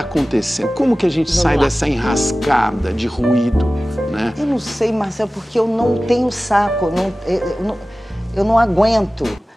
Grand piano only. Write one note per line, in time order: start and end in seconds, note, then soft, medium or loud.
0.00 1.27 A3 medium
0.00 1.29 C4 soft
0.00 1.31 D4 soft
0.00 1.30 E4 medium
0.00 0.54 D5 medium
0.63 1.67 C5 medium
2.03 3.53 A3 soft
2.03 3.53 C4 soft
2.10 3.56 D#4 soft
2.10 3.58 G4 soft
3.24 3.91 D5 medium
3.54 5.82 A3 soft
3.54 5.82 C4 soft
3.54 5.82 E4 soft
3.54 5.83 F#4 soft
3.98 5.05 C5 medium
5.80 9.38 D3 soft
5.80 9.38 A#3 soft
5.80 9.38 F4 soft
5.85 9.38 A4 soft
6.67 7.34 D5 medium
7.41 8.48 C5 medium